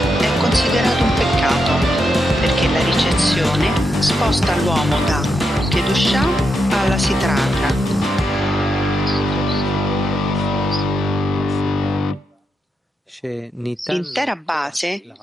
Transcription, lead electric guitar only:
0.00 0.33 B4 loud
0.54 0.87 C5 loud
0.87 1.19 G5 loud
1.20 1.50 F5 loud
1.51 1.67 F5 loud
1.67 1.83 E5 loud
1.84 1.98 D5 loud
2.00 2.60 C5 medium

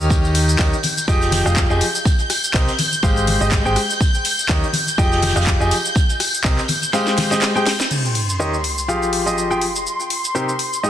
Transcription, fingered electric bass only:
0.00 0.57 D#2 medium
1.08 1.43 F1 medium
1.46 1.67 F1 medium
1.70 1.80 F1 medium
2.54 2.66 C2 loud
3.03 3.38 G#1 loud
3.41 3.62 G#1 medium
3.65 3.75 G#1 loud
4.49 4.61 D#2 loud
4.98 5.33 F1 medium
5.36 5.58 F1 loud
5.60 5.70 F1 medium
6.45 6.56 C2 loud

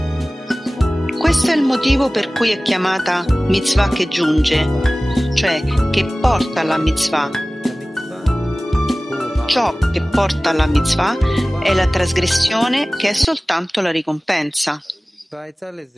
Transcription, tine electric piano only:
0.00 0.75 A3 medium
0.00 0.76 C#4 soft
0.00 0.77 D#4 medium
0.00 0.78 G#4 medium
0.77 3.23 B3 medium
0.77 3.24 D#4 medium
0.77 3.25 F#4 soft
0.83 3.26 G#4 medium
3.26 4.48 B3 medium
3.26 4.50 D4 medium
3.26 4.51 F#4 soft
3.32 4.52 A#4 medium
4.50 5.73 B3 medium
4.50 5.74 D#4 medium
4.54 4.60 E4 soft
4.54 5.76 G#4 medium
4.60 5.79 F4 medium
5.75 8.21 A3 medium
5.75 8.22 C#4 soft
5.75 8.23 E4 medium
5.80 8.24 G#4 medium
8.23 10.38 D4 medium
8.23 10.39 E4 medium
8.27 10.40 F4 medium
8.27 10.41 G#4 medium
10.42 10.74 D4 soft
10.42 10.73 E4 soft
10.42 10.75 F4 soft
10.42 10.76 A#4 medium
10.72 13.18 C4 medium
10.72 13.19 E4 soft
10.76 13.20 G4 medium
10.76 13.21 C5 medium
13.20 13.25 C#4 medium

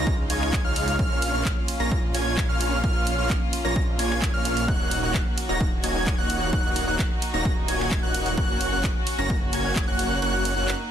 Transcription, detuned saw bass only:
0.00 0.28 C#2 loud
0.30 0.62 C#2 loud
0.65 0.97 C#2 loud
0.99 1.31 A#1 medium
1.34 1.50 A#1 loud
1.80 2.12 A#1 loud
2.14 2.47 A#1 medium
2.49 2.81 A#1 loud
2.84 3.16 A#1 loud
3.18 3.34 A#1 loud
3.64 3.97 A#1 loud
3.99 4.31 A#1 loud
4.34 4.66 A#1 loud
4.68 5.01 D#1 medium
5.03 5.19 D#1 loud
5.49 5.81 D#1 medium
5.84 6.16 D#1 loud
6.18 6.51 D#1 loud
6.53 6.85 D#1 loud
6.87 7.04 D#1 loud
7.34 7.66 D#1 loud
7.68 8.01 D#1 loud
8.03 8.35 D#1 loud
8.38 8.70 F#1 medium
8.72 8.88 F#1 loud
9.18 9.51 F#1 loud
9.53 9.85 F#1 loud
9.88 10.20 F#1 loud
10.22 10.54 F#1 loud
10.57 10.73 F#1 loud

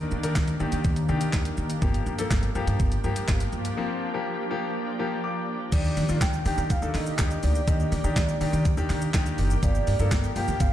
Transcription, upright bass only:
0.12 0.37 D#3 loud
0.36 0.52 D#2 loud
0.60 0.68 D#3 loud
0.73 0.80 D#3 medium
0.85 1.10 D#2 loud
1.09 1.25 D#3 medium
1.33 1.49 D#2 medium
1.58 1.73 D#3 loud
1.82 1.98 G1 loud
2.06 2.22 G2 loud
2.31 2.47 G1 loud
2.55 2.63 G2 loud
2.67 2.75 G2 medium
2.80 2.96 G1 loud
3.04 3.20 G2 medium
3.29 3.44 G1 medium
3.53 3.69 G2 medium
5.72 5.88 D#2 loud
5.97 6.05 D#3 loud
6.09 6.17 D#3 medium
6.21 6.37 D#2 loud
6.46 6.53 D#3 loud
6.58 6.66 D#3 loud
6.70 6.78 D#2 loud
6.82 6.90 D#2 medium
6.95 7.10 D#3 loud
7.19 7.35 D#2 medium
7.43 7.59 D2 loud
7.68 7.83 D#2 loud
7.92 8.00 D#3 loud
8.04 8.12 D#3 medium
8.16 8.32 D#2 loud
8.41 8.49 D#3 medium
8.53 8.61 D#3 medium
8.65 8.73 D#2 loud
8.77 8.85 D#2 medium
8.90 9.06 D#3 loud
9.14 9.30 D#2 medium
9.39 9.54 F#1 medium
9.63 9.79 G1 loud
9.87 9.95 G2 loud
9.99 10.07 G2 loud
10.11 10.27 G1 loud
10.36 10.44 G2 medium
10.48 10.56 G2 medium
10.60 10.68 G1 loud

